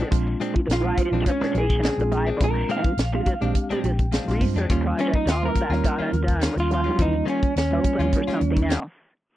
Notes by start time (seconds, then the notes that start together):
0.00 G#3 C4 D4
0.11 A#1 G#3 C4 D4 F4, kick, closed hi-hat
0.27 muted clean electric guitar stroke
0.40 A#2 G#3 C4 D4, closed hi-hat
0.55 muted clean electric guitar stroke, kick
0.68 A#1, snare, closed hi-hat
0.73 F4
0.84 G#3 C4 D4 F4, muted clean electric guitar stroke
0.98 muted clean electric guitar stroke, kick, closed hi-hat
1.12 A#1 G#3 C4 D4 F4
1.26 C#4, kick, closed hi-hat
1.41 A#2 G#3 C4 D4, muted fingered electric bass stroke, snare
1.54 A#1 G#4, muted clean electric guitar stroke, closed hi-hat
1.70 kick, closed hi-hat
1.83 A#2 G#3 C4 D4, snare, closed hi-hat
1.98 A#1 G#3 C4 D4 F4, muted clean electric guitar stroke, closed hi-hat
2.12 muted clean electric guitar stroke, closed hi-hat
2.26 G#3 C4 D4
2.40 A#1 G#3 C4 D4 F4 A#4, kick, closed hi-hat
2.56 muted clean electric guitar stroke
2.69 A#2 G#3 C4 D4 F5, closed hi-hat
2.84 kick, closed hi-hat
2.97 A#1, snare, closed hi-hat
3.12 G#3 C4 D4 F4, muted clean electric guitar stroke
3.26 muted clean electric guitar stroke, kick, closed hi-hat
3.41 A#1 G#3 C4 D4 G4, closed hi-hat
3.55 muted clean electric guitar stroke, kick, closed hi-hat
3.70 A#2 G#3 C4 D4, muted fingered electric bass stroke, closed hi-hat
3.84 A#1 G5, closed hi-hat
3.99 kick, closed hi-hat
4.12 A#2 G#3 C4 D4 F5, snare, closed hi-hat
4.27 A#1 G#3 C4 D4 F4, snare, closed hi-hat
4.41 G2 C5, muted clean electric guitar stroke, kick, open hi-hat
4.56 F2 G#3 C4 D4, closed hi-hat
4.70 D#2 D#3 G3 A#3 C#4 F4, kick, closed hi-hat
4.85 muted clean electric guitar stroke
4.98 D#3 G3 C#4 F4, closed hi-hat
5.14 D#4, kick
5.26 D#2, snare, closed hi-hat
5.30 F4
5.42 G3 A#3 C#4 F4 A#4, muted clean electric guitar stroke
5.55 muted clean electric guitar stroke, kick, closed hi-hat
5.69 D#2 G3 A#3 C#4 F4, snare
5.84 kick, closed hi-hat
5.99 D#3 G3 C#4 F4, muted fingered electric bass stroke
6.12 D#2, muted clean electric guitar stroke, closed hi-hat
6.28 kick, closed hi-hat
6.40 D#3 G3 C#4 F4, snare, closed hi-hat
6.56 D#2 G3 A#3 C#4 F4, muted clean electric guitar stroke, closed hi-hat
6.69 muted clean electric guitar stroke, closed hi-hat
6.74 F4
6.84 G3 C#4 F4
6.98 D#2 G3 A#3 C#4 F4, kick, closed hi-hat
7.02 D#4
7.13 muted clean electric guitar stroke
7.26 D#3 G3 C#4 F4, closed hi-hat
7.42 muted clean electric guitar stroke, kick, closed hi-hat
7.56 D#2 C#4, snare, closed hi-hat
7.71 G3 A#3 C#4 F4, muted clean electric guitar stroke
7.84 muted clean electric guitar stroke, kick, closed hi-hat
7.99 D#2 G3 A#3 C#4 F4, closed hi-hat
8.12 muted clean electric guitar stroke, kick, closed hi-hat
8.27 D#3 G3 C#4 F4, muted fingered electric bass stroke, snare, closed hi-hat
8.41 D#2, closed hi-hat
8.57 kick, closed hi-hat
8.69 D#3 G3 C#4 F4, snare, closed hi-hat